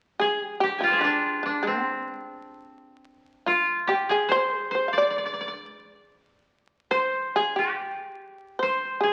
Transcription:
0.19 shamisen G#4, koto G#4
0.42 shamisen G4
0.60 shamisen G4, koto G4
0.78 shamisen F4, koto G5 G#5
0.83 koto F4 D5 F5
0.90 koto G#4 C5
0.98 shamisen D4, koto F4 G4
1.04 koto D4
1.43 shamisen D4, koto D4
1.63 shamisen C4
1.67 koto C4
3.46 shamisen F4, koto F4
3.87 koto G4, shamisen G4
4.09 koto G#4, shamisen G#4
4.29 koto C5, shamisen C5
4.58 shamisen G#4
4.71 koto C5, shamisen C5
4.88 shamisen F5
4.93 koto D5
4.98 shamisen D5, koto D5
5.10 koto D5
5.18 koto D5
5.26 koto D5
5.34 koto D5
5.41 koto D5
5.48 koto D5
6.91 koto C5, shamisen C5
7.36 shamisen G#4, koto G#4
7.56 shamisen G4, koto G4
8.59 shamisen C5, koto C5
9.01 shamisen G#4, koto G#4

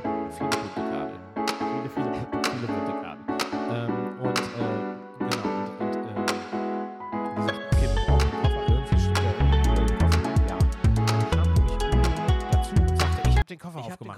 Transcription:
0.04 grand piano A3 C#4 E4 G#4
0.40 grand piano A3 C#4 E4 G#4
0.53 clap
0.76 grand piano A3 C#4 E4 F#4
1.36 grand piano A3 C#4 E4 G#4
1.48 clap
1.60 grand piano A3 C#4 E4 G#4
1.96 grand piano A3 C#4 D4 F#4
2.32 grand piano A3 C#4 D4 F#4
2.45 clap
2.68 grand piano A3 C#4 D4 G#4
3.28 grand piano A3 C#4 D4 F#4
3.40 clap
3.52 grand piano A3 C#4 D4 F#4
3.88 grand piano G3 B3 D4 F#4
4.24 grand piano G3 B3 D4 F#4
4.37 clap
4.60 grand piano G3 B3 D4 F#4
5.20 grand piano G3 B3 D4 F#4
5.32 clap
5.44 grand piano G3 B3 D4 A4
5.80 grand piano G#3 B3 E4 F#4
6.16 grand piano G#3 B3 E4 F#4
6.29 clap
6.52 grand piano G#3 B3 E4 F#4
7.00 grand piano B5
7.12 grand piano G#3 B3 E4 G#4
7.24 grand piano G#5
7.36 grand piano G#3 B3 E4 G#4
7.48 clean electric guitar C#5, grand piano E5
7.72 fm bass F#1, supersaw synth F#3 A3 F#4, grand piano A3 C#4 F#4 G#4, kick, crash
7.97 clean electric guitar A4
8.08 fm bass C#2, grand piano A3 C#4 F#4 G#4
8.20 clap
8.32 grand piano A3 C#4 F#4 G#4
8.44 clean electric guitar G#4, kick
8.68 kick
8.92 fm bass F#2, kick
9.16 clean electric guitar G#4, clap
9.40 fm bass C#2
9.52 clean electric guitar A4
9.64 fm bass A1, grand piano A3 C#4 E4 G#4, supersaw synth C#4, closed hi-hat
9.76 closed hi-hat
9.88 closed hi-hat
10.00 fm bass E2, grand piano A3 C#4 E4 G#4, closed hi-hat
10.12 clap, closed hi-hat
10.24 grand piano A3 C#4 E4 G#5, closed hi-hat
10.36 kick, closed hi-hat
10.48 closed hi-hat
10.60 kick, closed hi-hat
10.72 closed hi-hat
10.84 fm bass A2, kick, closed hi-hat
10.96 grand piano A3 C#4 E4 G#4, closed hi-hat
11.08 clap, closed hi-hat
11.21 closed hi-hat
11.32 fm bass E2, clean electric guitar B4, closed hi-hat
11.44 closed hi-hat
11.56 fm bass E1, grand piano G#3 B3 E4 G#4, supersaw synth B3 E4, kick, closed hi-hat
11.68 closed hi-hat
11.80 clean electric guitar G#4, closed hi-hat
11.92 fm bass B1, grand piano G#3 B3 E4 G#4, closed hi-hat
12.04 clap, closed hi-hat
12.16 grand piano G#3 B3 E4 G#4, closed hi-hat
12.28 clean electric guitar F#4, kick, closed hi-hat
12.40 closed hi-hat
12.53 kick, closed hi-hat
12.64 closed hi-hat
12.76 fm bass E2, kick, closed hi-hat
12.88 closed hi-hat
13.00 clean electric guitar F#4, clap, closed hi-hat
13.13 closed hi-hat
13.24 fm bass B1, closed hi-hat
13.37 clean electric guitar G#4, closed hi-hat

